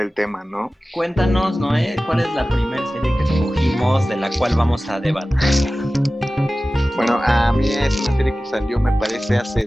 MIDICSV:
0, 0, Header, 1, 4, 480
1, 0, Start_track
1, 0, Tempo, 530973
1, 1053, Time_signature, 4, 2, 24, 8
1, 8690, End_track
2, 0, Start_track
2, 0, Title_t, "Clean electric guitar"
2, 0, Program_c, 0, 27
2, 1792, Note_on_c, 0, 67, 82
2, 2006, Note_off_c, 0, 67, 0
2, 2031, Note_on_c, 0, 68, 91
2, 2266, Note_off_c, 0, 68, 0
2, 2270, Note_on_c, 0, 70, 90
2, 2507, Note_off_c, 0, 70, 0
2, 2511, Note_on_c, 0, 73, 101
2, 2726, Note_off_c, 0, 73, 0
2, 2752, Note_on_c, 0, 72, 111
2, 3226, Note_off_c, 0, 72, 0
2, 3229, Note_on_c, 0, 70, 91
2, 3373, Note_off_c, 0, 70, 0
2, 3377, Note_on_c, 0, 67, 71
2, 4292, Note_off_c, 0, 67, 0
2, 5628, Note_on_c, 0, 67, 90
2, 5863, Note_off_c, 0, 67, 0
2, 5867, Note_on_c, 0, 68, 90
2, 6106, Note_on_c, 0, 70, 91
2, 6107, Note_off_c, 0, 68, 0
2, 6345, Note_off_c, 0, 70, 0
2, 6348, Note_on_c, 0, 73, 95
2, 6587, Note_off_c, 0, 73, 0
2, 6590, Note_on_c, 0, 72, 105
2, 7029, Note_off_c, 0, 72, 0
2, 7069, Note_on_c, 0, 70, 86
2, 7199, Note_off_c, 0, 70, 0
2, 7221, Note_on_c, 0, 67, 77
2, 8134, Note_off_c, 0, 67, 0
2, 8690, End_track
3, 0, Start_track
3, 0, Title_t, "FM electric piano"
3, 0, Program_c, 1, 5
3, 1047, Note_on_c, 1, 56, 74
3, 1053, Note_on_c, 1, 61, 65
3, 1061, Note_on_c, 1, 65, 70
3, 1069, Note_on_c, 1, 70, 81
3, 1228, Control_c, 1, 64, 127
3, 2934, Note_off_c, 1, 56, 0
3, 2937, Note_off_c, 1, 61, 0
3, 2941, Note_off_c, 1, 65, 0
3, 2945, Note_off_c, 1, 70, 0
3, 2967, Note_on_c, 1, 55, 63
3, 2973, Note_on_c, 1, 61, 53
3, 2980, Note_on_c, 1, 63, 60
3, 2985, Control_c, 1, 64, 0
3, 2988, Note_on_c, 1, 70, 68
3, 3119, Control_c, 1, 64, 127
3, 4854, Note_off_c, 1, 55, 0
3, 4857, Note_off_c, 1, 61, 0
3, 4860, Note_off_c, 1, 63, 0
3, 4865, Note_off_c, 1, 70, 0
3, 4889, Note_on_c, 1, 56, 75
3, 4896, Note_on_c, 1, 61, 67
3, 4902, Note_on_c, 1, 65, 65
3, 4906, Control_c, 1, 64, 0
3, 4909, Note_on_c, 1, 72, 85
3, 5086, Control_c, 1, 64, 127
3, 6775, Note_off_c, 1, 56, 0
3, 6778, Note_off_c, 1, 61, 0
3, 6782, Note_off_c, 1, 65, 0
3, 6785, Note_off_c, 1, 72, 0
3, 6806, Note_on_c, 1, 56, 62
3, 6813, Note_on_c, 1, 63, 56
3, 6820, Note_on_c, 1, 67, 56
3, 6824, Control_c, 1, 64, 0
3, 6827, Note_on_c, 1, 72, 70
3, 6986, Control_c, 1, 64, 127
3, 8018, Note_on_c, 1, 79, 67
3, 8239, Note_off_c, 1, 79, 0
3, 8257, Note_on_c, 1, 75, 64
3, 8690, Note_off_c, 1, 56, 0
3, 8690, Note_off_c, 1, 63, 0
3, 8690, Note_off_c, 1, 67, 0
3, 8690, Note_off_c, 1, 72, 0
3, 8690, Note_off_c, 1, 75, 0
3, 8690, End_track
4, 0, Start_track
4, 0, Title_t, "FM bass"
4, 0, Program_c, 2, 39
4, 1058, Note_on_c, 2, 34, 105
4, 1260, Note_off_c, 2, 34, 0
4, 1445, Note_on_c, 2, 46, 49
4, 1481, Note_off_c, 2, 46, 0
4, 1537, Note_on_c, 2, 46, 96
4, 1660, Note_off_c, 2, 46, 0
4, 1777, Note_on_c, 2, 46, 46
4, 1835, Note_off_c, 2, 46, 0
4, 1924, Note_on_c, 2, 46, 93
4, 2001, Note_off_c, 2, 46, 0
4, 2166, Note_on_c, 2, 34, 48
4, 2202, Note_off_c, 2, 34, 0
4, 2258, Note_on_c, 2, 34, 85
4, 2381, Note_off_c, 2, 34, 0
4, 2738, Note_on_c, 2, 34, 93
4, 2861, Note_off_c, 2, 34, 0
4, 2886, Note_on_c, 2, 38, 88
4, 2962, Note_off_c, 2, 38, 0
4, 2976, Note_on_c, 2, 39, 104
4, 3100, Note_off_c, 2, 39, 0
4, 3217, Note_on_c, 2, 39, 94
4, 3340, Note_off_c, 2, 39, 0
4, 3456, Note_on_c, 2, 43, 89
4, 3659, Note_off_c, 2, 43, 0
4, 3936, Note_on_c, 2, 39, 48
4, 3994, Note_off_c, 2, 39, 0
4, 4082, Note_on_c, 2, 39, 86
4, 4285, Note_off_c, 2, 39, 0
4, 4563, Note_on_c, 2, 51, 86
4, 4641, Note_off_c, 2, 51, 0
4, 4801, Note_on_c, 2, 36, 87
4, 4879, Note_off_c, 2, 36, 0
4, 4895, Note_on_c, 2, 37, 108
4, 5098, Note_off_c, 2, 37, 0
4, 5283, Note_on_c, 2, 49, 46
4, 5319, Note_off_c, 2, 49, 0
4, 5375, Note_on_c, 2, 49, 105
4, 5499, Note_off_c, 2, 49, 0
4, 5616, Note_on_c, 2, 49, 46
4, 5674, Note_off_c, 2, 49, 0
4, 5762, Note_on_c, 2, 49, 93
4, 5840, Note_off_c, 2, 49, 0
4, 6002, Note_on_c, 2, 37, 49
4, 6039, Note_off_c, 2, 37, 0
4, 6094, Note_on_c, 2, 37, 90
4, 6219, Note_off_c, 2, 37, 0
4, 6575, Note_on_c, 2, 37, 90
4, 6699, Note_off_c, 2, 37, 0
4, 6723, Note_on_c, 2, 31, 88
4, 6801, Note_off_c, 2, 31, 0
4, 6815, Note_on_c, 2, 32, 104
4, 6939, Note_off_c, 2, 32, 0
4, 7055, Note_on_c, 2, 32, 94
4, 7179, Note_off_c, 2, 32, 0
4, 7296, Note_on_c, 2, 36, 87
4, 7498, Note_off_c, 2, 36, 0
4, 7776, Note_on_c, 2, 32, 54
4, 7834, Note_off_c, 2, 32, 0
4, 7922, Note_on_c, 2, 32, 91
4, 8125, Note_off_c, 2, 32, 0
4, 8401, Note_on_c, 2, 44, 90
4, 8480, Note_off_c, 2, 44, 0
4, 8642, Note_on_c, 2, 33, 96
4, 8690, Note_off_c, 2, 33, 0
4, 8690, End_track
0, 0, End_of_file